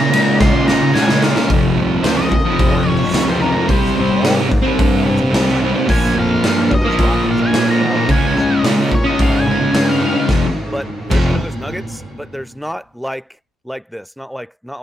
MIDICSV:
0, 0, Header, 1, 6, 480
1, 0, Start_track
1, 0, Key_signature, -4, "minor"
1, 0, Tempo, 549451
1, 1300, Time_signature, 4, 2, 24, 8
1, 12078, End_track
2, 0, Start_track
2, 0, Title_t, "Lead electric guitar"
2, 0, Program_c, 0, 29
2, 0, Note_on_c, 0, 82, 114
2, 321, Note_off_c, 0, 82, 0
2, 356, Note_on_c, 0, 84, 89
2, 582, Note_off_c, 0, 84, 0
2, 594, Note_on_c, 0, 82, 87
2, 820, Note_off_c, 0, 82, 0
2, 825, Note_on_c, 0, 80, 89
2, 1055, Note_off_c, 0, 80, 0
2, 1082, Note_on_c, 0, 77, 83
2, 1303, Note_off_c, 0, 77, 0
2, 1778, Note_on_c, 0, 72, 86
2, 1891, Note_off_c, 0, 72, 0
2, 1895, Note_on_c, 0, 75, 99
2, 2524, Note_off_c, 0, 75, 0
2, 2524, Note_on_c, 0, 73, 99
2, 2824, Note_off_c, 0, 73, 0
2, 2872, Note_on_c, 0, 72, 74
2, 2974, Note_on_c, 0, 70, 81
2, 2979, Note_off_c, 0, 72, 0
2, 3206, Note_off_c, 0, 70, 0
2, 3219, Note_on_c, 0, 72, 95
2, 3681, Note_off_c, 0, 72, 0
2, 5155, Note_on_c, 0, 80, 101
2, 5377, Note_off_c, 0, 80, 0
2, 5407, Note_on_c, 0, 77, 88
2, 5857, Note_off_c, 0, 77, 0
2, 5890, Note_on_c, 0, 75, 80
2, 6338, Note_off_c, 0, 75, 0
2, 6387, Note_on_c, 0, 77, 88
2, 6478, Note_off_c, 0, 77, 0
2, 6488, Note_on_c, 0, 80, 101
2, 6705, Note_off_c, 0, 80, 0
2, 6730, Note_on_c, 0, 82, 84
2, 7063, Note_off_c, 0, 82, 0
2, 7086, Note_on_c, 0, 80, 92
2, 7538, Note_off_c, 0, 80, 0
2, 7814, Note_on_c, 0, 73, 100
2, 7910, Note_off_c, 0, 73, 0
2, 7914, Note_on_c, 0, 75, 90
2, 8053, Note_off_c, 0, 75, 0
2, 8053, Note_on_c, 0, 77, 82
2, 8152, Note_off_c, 0, 77, 0
2, 8173, Note_on_c, 0, 80, 94
2, 8623, Note_off_c, 0, 80, 0
2, 8638, Note_on_c, 0, 77, 82
2, 8746, Note_off_c, 0, 77, 0
2, 8758, Note_on_c, 0, 77, 89
2, 8983, Note_off_c, 0, 77, 0
2, 12078, End_track
3, 0, Start_track
3, 0, Title_t, "Distorted electric guitar"
3, 0, Program_c, 1, 30
3, 94, Note_on_c, 1, 49, 77
3, 115, Note_on_c, 1, 56, 78
3, 134, Note_on_c, 1, 61, 88
3, 442, Note_off_c, 1, 61, 0
3, 453, Note_on_c, 1, 61, 76
3, 482, Note_off_c, 1, 56, 0
3, 492, Note_on_c, 1, 56, 60
3, 559, Note_off_c, 1, 49, 0
3, 570, Note_on_c, 1, 49, 81
3, 585, Note_off_c, 1, 56, 0
3, 596, Note_on_c, 1, 56, 79
3, 600, Note_off_c, 1, 61, 0
3, 611, Note_on_c, 1, 61, 85
3, 696, Note_off_c, 1, 61, 0
3, 707, Note_off_c, 1, 56, 0
3, 798, Note_off_c, 1, 49, 0
3, 808, Note_on_c, 1, 49, 88
3, 831, Note_on_c, 1, 56, 102
3, 851, Note_on_c, 1, 61, 109
3, 924, Note_off_c, 1, 61, 0
3, 935, Note_on_c, 1, 61, 66
3, 965, Note_off_c, 1, 56, 0
3, 975, Note_on_c, 1, 56, 55
3, 1164, Note_off_c, 1, 61, 0
3, 1173, Note_off_c, 1, 49, 0
3, 1175, Note_on_c, 1, 61, 74
3, 1200, Note_off_c, 1, 56, 0
3, 1211, Note_on_c, 1, 56, 60
3, 1282, Note_off_c, 1, 61, 0
3, 1287, Note_on_c, 1, 41, 102
3, 1300, Note_off_c, 1, 56, 0
3, 1311, Note_on_c, 1, 48, 98
3, 1327, Note_on_c, 1, 53, 107
3, 1521, Note_off_c, 1, 41, 0
3, 1532, Note_on_c, 1, 41, 73
3, 1543, Note_off_c, 1, 48, 0
3, 1554, Note_on_c, 1, 48, 70
3, 1566, Note_off_c, 1, 53, 0
3, 1576, Note_on_c, 1, 53, 77
3, 1763, Note_off_c, 1, 41, 0
3, 1773, Note_on_c, 1, 41, 98
3, 1789, Note_off_c, 1, 48, 0
3, 1800, Note_on_c, 1, 48, 108
3, 1805, Note_off_c, 1, 53, 0
3, 1816, Note_on_c, 1, 53, 96
3, 1886, Note_off_c, 1, 53, 0
3, 1897, Note_on_c, 1, 53, 64
3, 1929, Note_off_c, 1, 48, 0
3, 1939, Note_on_c, 1, 48, 60
3, 2021, Note_off_c, 1, 41, 0
3, 2021, Note_off_c, 1, 48, 0
3, 2025, Note_off_c, 1, 53, 0
3, 2139, Note_on_c, 1, 53, 68
3, 2180, Note_on_c, 1, 48, 50
3, 2489, Note_on_c, 1, 41, 75
3, 2506, Note_off_c, 1, 48, 0
3, 2517, Note_on_c, 1, 48, 79
3, 2522, Note_off_c, 1, 53, 0
3, 2532, Note_on_c, 1, 53, 82
3, 2601, Note_off_c, 1, 53, 0
3, 2611, Note_on_c, 1, 53, 64
3, 2641, Note_off_c, 1, 48, 0
3, 2651, Note_on_c, 1, 48, 55
3, 2711, Note_off_c, 1, 41, 0
3, 2722, Note_on_c, 1, 41, 84
3, 2734, Note_off_c, 1, 48, 0
3, 2745, Note_on_c, 1, 48, 88
3, 2752, Note_off_c, 1, 53, 0
3, 2762, Note_on_c, 1, 53, 92
3, 2836, Note_off_c, 1, 53, 0
3, 2846, Note_on_c, 1, 53, 61
3, 2877, Note_off_c, 1, 48, 0
3, 2887, Note_on_c, 1, 48, 53
3, 2960, Note_off_c, 1, 41, 0
3, 2970, Note_on_c, 1, 41, 69
3, 2986, Note_off_c, 1, 48, 0
3, 2996, Note_on_c, 1, 48, 79
3, 3003, Note_off_c, 1, 53, 0
3, 3014, Note_on_c, 1, 53, 90
3, 3078, Note_off_c, 1, 53, 0
3, 3088, Note_on_c, 1, 53, 80
3, 3117, Note_off_c, 1, 48, 0
3, 3128, Note_on_c, 1, 48, 58
3, 3196, Note_off_c, 1, 53, 0
3, 3197, Note_off_c, 1, 41, 0
3, 3197, Note_off_c, 1, 48, 0
3, 3208, Note_on_c, 1, 48, 87
3, 3232, Note_on_c, 1, 55, 91
3, 3250, Note_on_c, 1, 60, 108
3, 3445, Note_off_c, 1, 48, 0
3, 3455, Note_on_c, 1, 48, 65
3, 3467, Note_off_c, 1, 55, 0
3, 3477, Note_on_c, 1, 55, 81
3, 3483, Note_off_c, 1, 60, 0
3, 3494, Note_on_c, 1, 60, 76
3, 3674, Note_off_c, 1, 48, 0
3, 3684, Note_on_c, 1, 48, 85
3, 3697, Note_off_c, 1, 55, 0
3, 3708, Note_on_c, 1, 55, 101
3, 3712, Note_off_c, 1, 60, 0
3, 3722, Note_on_c, 1, 60, 93
3, 3787, Note_off_c, 1, 60, 0
3, 3797, Note_on_c, 1, 60, 65
3, 3829, Note_off_c, 1, 55, 0
3, 3839, Note_on_c, 1, 55, 55
3, 3909, Note_off_c, 1, 48, 0
3, 3913, Note_off_c, 1, 55, 0
3, 3917, Note_off_c, 1, 60, 0
3, 4033, Note_on_c, 1, 60, 64
3, 4072, Note_on_c, 1, 55, 54
3, 4402, Note_on_c, 1, 48, 72
3, 4417, Note_off_c, 1, 55, 0
3, 4427, Note_on_c, 1, 55, 73
3, 4432, Note_off_c, 1, 60, 0
3, 4443, Note_on_c, 1, 60, 80
3, 4515, Note_off_c, 1, 60, 0
3, 4526, Note_on_c, 1, 60, 67
3, 4553, Note_off_c, 1, 55, 0
3, 4563, Note_on_c, 1, 55, 51
3, 4630, Note_off_c, 1, 48, 0
3, 4641, Note_on_c, 1, 48, 80
3, 4655, Note_off_c, 1, 55, 0
3, 4665, Note_on_c, 1, 55, 89
3, 4670, Note_off_c, 1, 60, 0
3, 4680, Note_on_c, 1, 60, 95
3, 4753, Note_off_c, 1, 60, 0
3, 4764, Note_on_c, 1, 60, 63
3, 4797, Note_off_c, 1, 55, 0
3, 4807, Note_on_c, 1, 55, 50
3, 4874, Note_off_c, 1, 48, 0
3, 4885, Note_on_c, 1, 48, 77
3, 4902, Note_off_c, 1, 55, 0
3, 4912, Note_on_c, 1, 55, 74
3, 4916, Note_off_c, 1, 60, 0
3, 4927, Note_on_c, 1, 60, 90
3, 4997, Note_off_c, 1, 60, 0
3, 5008, Note_on_c, 1, 60, 73
3, 5038, Note_off_c, 1, 55, 0
3, 5048, Note_on_c, 1, 55, 62
3, 5114, Note_off_c, 1, 48, 0
3, 5116, Note_off_c, 1, 60, 0
3, 5122, Note_on_c, 1, 46, 84
3, 5136, Note_off_c, 1, 55, 0
3, 5143, Note_on_c, 1, 53, 104
3, 5164, Note_on_c, 1, 58, 109
3, 5358, Note_off_c, 1, 46, 0
3, 5368, Note_on_c, 1, 46, 76
3, 5388, Note_off_c, 1, 53, 0
3, 5392, Note_on_c, 1, 53, 78
3, 5400, Note_off_c, 1, 58, 0
3, 5410, Note_on_c, 1, 58, 81
3, 5606, Note_off_c, 1, 46, 0
3, 5617, Note_on_c, 1, 46, 83
3, 5633, Note_off_c, 1, 53, 0
3, 5637, Note_on_c, 1, 53, 95
3, 5640, Note_off_c, 1, 58, 0
3, 5651, Note_on_c, 1, 58, 98
3, 5730, Note_off_c, 1, 58, 0
3, 5740, Note_on_c, 1, 58, 64
3, 5778, Note_off_c, 1, 53, 0
3, 5781, Note_on_c, 1, 53, 53
3, 5852, Note_off_c, 1, 46, 0
3, 5862, Note_off_c, 1, 58, 0
3, 5866, Note_off_c, 1, 53, 0
3, 5974, Note_on_c, 1, 58, 64
3, 6015, Note_on_c, 1, 53, 58
3, 6330, Note_on_c, 1, 46, 71
3, 6350, Note_off_c, 1, 53, 0
3, 6354, Note_on_c, 1, 53, 82
3, 6357, Note_off_c, 1, 58, 0
3, 6367, Note_on_c, 1, 58, 87
3, 6451, Note_off_c, 1, 58, 0
3, 6461, Note_on_c, 1, 58, 70
3, 6496, Note_off_c, 1, 53, 0
3, 6499, Note_on_c, 1, 53, 50
3, 6567, Note_off_c, 1, 46, 0
3, 6577, Note_on_c, 1, 46, 87
3, 6593, Note_off_c, 1, 53, 0
3, 6596, Note_on_c, 1, 53, 87
3, 6608, Note_off_c, 1, 58, 0
3, 6618, Note_on_c, 1, 58, 94
3, 6687, Note_off_c, 1, 58, 0
3, 6697, Note_on_c, 1, 58, 57
3, 6738, Note_off_c, 1, 53, 0
3, 6742, Note_on_c, 1, 53, 50
3, 6819, Note_off_c, 1, 46, 0
3, 6830, Note_on_c, 1, 46, 74
3, 6850, Note_off_c, 1, 53, 0
3, 6853, Note_on_c, 1, 53, 72
3, 6861, Note_off_c, 1, 58, 0
3, 6872, Note_on_c, 1, 58, 84
3, 6930, Note_off_c, 1, 58, 0
3, 6941, Note_on_c, 1, 58, 64
3, 6977, Note_off_c, 1, 53, 0
3, 6980, Note_on_c, 1, 53, 61
3, 7044, Note_off_c, 1, 58, 0
3, 7048, Note_off_c, 1, 46, 0
3, 7054, Note_on_c, 1, 49, 91
3, 7074, Note_off_c, 1, 53, 0
3, 7077, Note_on_c, 1, 56, 88
3, 7097, Note_on_c, 1, 61, 98
3, 7280, Note_off_c, 1, 49, 0
3, 7291, Note_on_c, 1, 49, 67
3, 7303, Note_off_c, 1, 56, 0
3, 7313, Note_on_c, 1, 56, 68
3, 7321, Note_off_c, 1, 61, 0
3, 7332, Note_on_c, 1, 61, 80
3, 7523, Note_off_c, 1, 49, 0
3, 7534, Note_on_c, 1, 49, 86
3, 7550, Note_off_c, 1, 56, 0
3, 7560, Note_on_c, 1, 56, 101
3, 7569, Note_off_c, 1, 61, 0
3, 7580, Note_on_c, 1, 61, 105
3, 7644, Note_off_c, 1, 61, 0
3, 7654, Note_on_c, 1, 61, 58
3, 7689, Note_off_c, 1, 56, 0
3, 7700, Note_on_c, 1, 56, 52
3, 7787, Note_off_c, 1, 49, 0
3, 7790, Note_off_c, 1, 56, 0
3, 7793, Note_off_c, 1, 61, 0
3, 7900, Note_on_c, 1, 61, 65
3, 7945, Note_on_c, 1, 56, 56
3, 8270, Note_on_c, 1, 49, 65
3, 8277, Note_off_c, 1, 56, 0
3, 8288, Note_on_c, 1, 56, 72
3, 8299, Note_off_c, 1, 61, 0
3, 8309, Note_on_c, 1, 61, 70
3, 8369, Note_off_c, 1, 61, 0
3, 8380, Note_on_c, 1, 61, 64
3, 8412, Note_off_c, 1, 56, 0
3, 8423, Note_on_c, 1, 56, 54
3, 8482, Note_off_c, 1, 49, 0
3, 8493, Note_on_c, 1, 49, 84
3, 8504, Note_off_c, 1, 56, 0
3, 8514, Note_on_c, 1, 56, 81
3, 8523, Note_off_c, 1, 61, 0
3, 8534, Note_on_c, 1, 61, 95
3, 8609, Note_off_c, 1, 61, 0
3, 8619, Note_on_c, 1, 61, 63
3, 8649, Note_off_c, 1, 56, 0
3, 8660, Note_on_c, 1, 56, 47
3, 8721, Note_off_c, 1, 49, 0
3, 8731, Note_on_c, 1, 49, 68
3, 8743, Note_off_c, 1, 56, 0
3, 8754, Note_on_c, 1, 56, 78
3, 8761, Note_off_c, 1, 61, 0
3, 8772, Note_on_c, 1, 61, 84
3, 8844, Note_off_c, 1, 61, 0
3, 8855, Note_on_c, 1, 61, 72
3, 8882, Note_off_c, 1, 56, 0
3, 8892, Note_on_c, 1, 56, 55
3, 8962, Note_off_c, 1, 49, 0
3, 8963, Note_off_c, 1, 61, 0
3, 8976, Note_on_c, 1, 41, 90
3, 8981, Note_off_c, 1, 56, 0
3, 8985, Note_on_c, 1, 48, 90
3, 8985, Note_on_c, 1, 53, 92
3, 9123, Note_off_c, 1, 41, 0
3, 9127, Note_off_c, 1, 48, 0
3, 9127, Note_off_c, 1, 53, 0
3, 9697, Note_on_c, 1, 41, 96
3, 9699, Note_on_c, 1, 48, 93
3, 9706, Note_on_c, 1, 53, 95
3, 9892, Note_off_c, 1, 41, 0
3, 9893, Note_off_c, 1, 48, 0
3, 9897, Note_off_c, 1, 53, 0
3, 12078, End_track
4, 0, Start_track
4, 0, Title_t, "Picked electric bass"
4, 0, Program_c, 2, 34
4, 0, Note_on_c, 2, 46, 101
4, 321, Note_off_c, 2, 46, 0
4, 353, Note_on_c, 2, 46, 91
4, 802, Note_off_c, 2, 46, 0
4, 832, Note_on_c, 2, 46, 88
4, 1280, Note_off_c, 2, 46, 0
4, 1315, Note_on_c, 2, 29, 96
4, 1482, Note_off_c, 2, 29, 0
4, 1543, Note_on_c, 2, 36, 88
4, 1714, Note_off_c, 2, 36, 0
4, 1781, Note_on_c, 2, 37, 98
4, 2125, Note_off_c, 2, 37, 0
4, 2266, Note_on_c, 2, 41, 92
4, 2608, Note_off_c, 2, 41, 0
4, 2737, Note_on_c, 2, 37, 87
4, 3082, Note_off_c, 2, 37, 0
4, 3222, Note_on_c, 2, 36, 91
4, 3565, Note_off_c, 2, 36, 0
4, 3691, Note_on_c, 2, 44, 90
4, 4038, Note_off_c, 2, 44, 0
4, 4185, Note_on_c, 2, 43, 92
4, 4527, Note_off_c, 2, 43, 0
4, 4658, Note_on_c, 2, 36, 89
4, 5003, Note_off_c, 2, 36, 0
4, 5149, Note_on_c, 2, 34, 88
4, 5317, Note_off_c, 2, 34, 0
4, 5382, Note_on_c, 2, 41, 79
4, 5553, Note_off_c, 2, 41, 0
4, 5624, Note_on_c, 2, 43, 93
4, 5968, Note_off_c, 2, 43, 0
4, 6106, Note_on_c, 2, 46, 88
4, 6449, Note_off_c, 2, 46, 0
4, 6583, Note_on_c, 2, 46, 84
4, 6928, Note_off_c, 2, 46, 0
4, 7065, Note_on_c, 2, 37, 84
4, 7409, Note_off_c, 2, 37, 0
4, 7541, Note_on_c, 2, 46, 91
4, 7887, Note_off_c, 2, 46, 0
4, 8033, Note_on_c, 2, 44, 89
4, 8375, Note_off_c, 2, 44, 0
4, 8506, Note_on_c, 2, 43, 80
4, 8852, Note_off_c, 2, 43, 0
4, 8987, Note_on_c, 2, 29, 83
4, 9118, Note_off_c, 2, 29, 0
4, 9710, Note_on_c, 2, 29, 82
4, 9930, Note_off_c, 2, 29, 0
4, 12078, End_track
5, 0, Start_track
5, 0, Title_t, "Muted distorted electric guitar strokes"
5, 706, Note_on_c, 9, 29, 47
5, 794, Note_off_c, 9, 29, 0
5, 2031, Note_on_c, 9, 29, 48
5, 2119, Note_off_c, 9, 29, 0
5, 3919, Note_on_c, 9, 29, 48
5, 4007, Note_off_c, 9, 29, 0
5, 5863, Note_on_c, 9, 29, 46
5, 5950, Note_off_c, 9, 29, 0
5, 7797, Note_on_c, 9, 29, 48
5, 7885, Note_off_c, 9, 29, 0
5, 12078, End_track
6, 0, Start_track
6, 0, Title_t, "Drums"
6, 118, Note_on_c, 9, 51, 82
6, 205, Note_off_c, 9, 51, 0
6, 353, Note_on_c, 9, 38, 71
6, 355, Note_on_c, 9, 36, 127
6, 440, Note_off_c, 9, 38, 0
6, 442, Note_off_c, 9, 36, 0
6, 593, Note_on_c, 9, 38, 81
6, 681, Note_off_c, 9, 38, 0
6, 834, Note_on_c, 9, 38, 92
6, 921, Note_off_c, 9, 38, 0
6, 950, Note_on_c, 9, 38, 90
6, 1037, Note_off_c, 9, 38, 0
6, 1070, Note_on_c, 9, 38, 118
6, 1157, Note_off_c, 9, 38, 0
6, 1187, Note_on_c, 9, 38, 93
6, 1275, Note_off_c, 9, 38, 0
6, 1310, Note_on_c, 9, 36, 112
6, 1311, Note_on_c, 9, 46, 54
6, 1398, Note_off_c, 9, 36, 0
6, 1398, Note_off_c, 9, 46, 0
6, 1784, Note_on_c, 9, 46, 54
6, 1785, Note_on_c, 9, 38, 100
6, 1871, Note_off_c, 9, 46, 0
6, 1872, Note_off_c, 9, 38, 0
6, 2025, Note_on_c, 9, 36, 79
6, 2112, Note_off_c, 9, 36, 0
6, 2266, Note_on_c, 9, 36, 118
6, 2268, Note_on_c, 9, 46, 53
6, 2353, Note_off_c, 9, 36, 0
6, 2355, Note_off_c, 9, 46, 0
6, 2745, Note_on_c, 9, 46, 51
6, 2746, Note_on_c, 9, 38, 103
6, 2832, Note_off_c, 9, 46, 0
6, 2833, Note_off_c, 9, 38, 0
6, 3223, Note_on_c, 9, 46, 52
6, 3224, Note_on_c, 9, 36, 102
6, 3311, Note_off_c, 9, 46, 0
6, 3312, Note_off_c, 9, 36, 0
6, 3710, Note_on_c, 9, 38, 110
6, 3710, Note_on_c, 9, 46, 57
6, 3797, Note_off_c, 9, 46, 0
6, 3798, Note_off_c, 9, 38, 0
6, 3945, Note_on_c, 9, 36, 78
6, 4032, Note_off_c, 9, 36, 0
6, 4186, Note_on_c, 9, 36, 108
6, 4188, Note_on_c, 9, 46, 60
6, 4273, Note_off_c, 9, 36, 0
6, 4276, Note_off_c, 9, 46, 0
6, 4668, Note_on_c, 9, 46, 52
6, 4669, Note_on_c, 9, 38, 100
6, 4755, Note_off_c, 9, 46, 0
6, 4756, Note_off_c, 9, 38, 0
6, 4789, Note_on_c, 9, 38, 31
6, 4877, Note_off_c, 9, 38, 0
6, 5145, Note_on_c, 9, 36, 105
6, 5149, Note_on_c, 9, 46, 54
6, 5233, Note_off_c, 9, 36, 0
6, 5236, Note_off_c, 9, 46, 0
6, 5624, Note_on_c, 9, 46, 48
6, 5625, Note_on_c, 9, 38, 105
6, 5712, Note_off_c, 9, 46, 0
6, 5713, Note_off_c, 9, 38, 0
6, 5865, Note_on_c, 9, 36, 77
6, 5953, Note_off_c, 9, 36, 0
6, 6104, Note_on_c, 9, 46, 51
6, 6105, Note_on_c, 9, 36, 105
6, 6191, Note_off_c, 9, 46, 0
6, 6192, Note_off_c, 9, 36, 0
6, 6586, Note_on_c, 9, 46, 47
6, 6587, Note_on_c, 9, 38, 107
6, 6673, Note_off_c, 9, 46, 0
6, 6674, Note_off_c, 9, 38, 0
6, 7066, Note_on_c, 9, 46, 49
6, 7068, Note_on_c, 9, 36, 100
6, 7153, Note_off_c, 9, 46, 0
6, 7155, Note_off_c, 9, 36, 0
6, 7551, Note_on_c, 9, 46, 54
6, 7552, Note_on_c, 9, 38, 102
6, 7639, Note_off_c, 9, 46, 0
6, 7640, Note_off_c, 9, 38, 0
6, 7788, Note_on_c, 9, 36, 76
6, 7876, Note_off_c, 9, 36, 0
6, 8031, Note_on_c, 9, 36, 107
6, 8032, Note_on_c, 9, 46, 54
6, 8118, Note_off_c, 9, 36, 0
6, 8120, Note_off_c, 9, 46, 0
6, 8513, Note_on_c, 9, 46, 55
6, 8514, Note_on_c, 9, 38, 106
6, 8600, Note_off_c, 9, 46, 0
6, 8601, Note_off_c, 9, 38, 0
6, 8630, Note_on_c, 9, 38, 28
6, 8717, Note_off_c, 9, 38, 0
6, 8988, Note_on_c, 9, 36, 99
6, 8989, Note_on_c, 9, 38, 81
6, 9076, Note_off_c, 9, 36, 0
6, 9076, Note_off_c, 9, 38, 0
6, 9706, Note_on_c, 9, 49, 83
6, 9710, Note_on_c, 9, 36, 106
6, 9794, Note_off_c, 9, 49, 0
6, 9797, Note_off_c, 9, 36, 0
6, 12078, End_track
0, 0, End_of_file